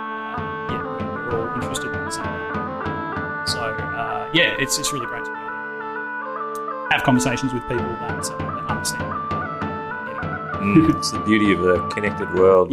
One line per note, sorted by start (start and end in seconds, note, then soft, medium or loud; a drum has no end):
0.00 0.38 D3 medium
0.00 0.34 A3 medium
0.00 0.38 A3 medium
0.34 4.09 D3 medium
0.34 0.38 B3 medium
0.34 frame drum medium
0.38 0.69 A3 medium
0.38 4.09 A3 medium
0.69 0.80 B3 medium
0.69 frame drum medium
0.80 0.85 D4 medium
0.85 1.16 C4 medium
0.85 frame drum soft
1.00 frame drum medium
1.15 1.30 D4 medium
1.15 frame drum soft
1.30 1.37 B3 medium
1.30 frame drum medium
1.37 1.44 C4 medium
1.44 1.58 B3 medium
1.58 1.76 C4 medium
1.58 1.61 D4 medium
1.58 frame drum medium
1.76 2.07 D4 medium
1.76 frame drum soft
1.94 frame drum medium
2.07 2.21 E4 loud
2.07 frame drum soft
2.21 2.50 A3 medium
2.21 frame drum medium
2.50 2.68 B3 medium
2.50 2.54 D4 medium
2.54 frame drum medium
2.68 2.81 C4 medium
2.68 frame drum soft
2.81 3.12 E4 loud
2.81 2.85 G4 loud
2.86 frame drum medium
3.01 frame drum soft
3.12 4.08 D4 medium
3.12 3.16 G4 medium
3.12 frame drum medium
3.32 frame drum soft
3.48 frame drum medium
3.78 frame drum medium
4.08 7.79 D3 medium
4.08 7.79 A3 medium
4.08 4.37 A4 medium
4.08 4.11 B4 medium
4.37 4.41 C5 medium
4.41 4.56 B4 medium
4.56 4.87 C5 medium
4.87 5.00 D5 medium
5.00 5.34 B4 medium
5.00 5.04 E5 medium
5.34 5.48 A4 medium
5.48 5.81 B4 medium
5.81 5.96 A4 medium
5.96 6.22 B4 medium
6.22 6.36 C5 medium
6.22 6.25 D5 medium
6.36 6.40 E5 medium
6.40 6.68 D5 medium
6.68 6.86 C5 medium
6.68 6.71 E5 medium
6.86 7.16 B4 medium
7.16 7.28 A4 medium
7.28 7.33 B4 medium
7.33 7.74 A4 medium
7.74 7.78 B4 medium
7.78 11.45 D3 medium
7.78 11.45 A3 medium
7.78 8.09 A4 medium
7.78 frame drum medium
8.09 8.19 B4 medium
8.09 frame drum medium
8.19 8.23 D5 medium
8.23 8.49 C5 medium
8.23 frame drum soft
8.40 frame drum medium
8.49 8.53 E5 medium
8.53 8.69 D5 medium
8.53 frame drum soft
8.69 9.01 B4 loud
8.69 frame drum medium
9.00 9.12 C5 medium
9.00 frame drum medium
9.12 9.41 D5 medium
9.12 9.15 E5 medium
9.12 frame drum soft
9.31 frame drum loud
9.41 9.46 F#5 loud
9.46 9.62 E5 loud
9.46 frame drum soft
9.62 9.91 A4 medium
9.62 frame drum medium
9.91 10.07 B4 medium
10.07 10.19 C5 medium
10.07 frame drum soft
10.19 10.33 E5 medium
10.19 10.22 F#5 medium
10.23 frame drum medium
10.33 10.49 E5 medium
10.33 10.36 F#5 medium
10.39 frame drum soft
10.49 11.92 D5 medium
10.49 10.52 F#5 medium
10.54 frame drum medium
10.84 frame drum medium
11.15 frame drum medium
11.45 12.55 D3 medium
11.45 12.55 A3 medium
11.45 frame drum medium
11.75 frame drum medium
11.91 12.22 A4 medium
11.91 frame drum soft
12.06 frame drum medium
12.21 12.38 B4 medium
12.21 frame drum soft
12.37 12.55 C5 medium
12.37 frame drum medium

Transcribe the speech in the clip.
uh, yeah, we're we're all interested in the same outcome. So uh, yeah, it's it's really great to be able to um, have conversations with people that uh, that understand what you're uh, what you're getting at. Mm, it's the beauty of a connected world.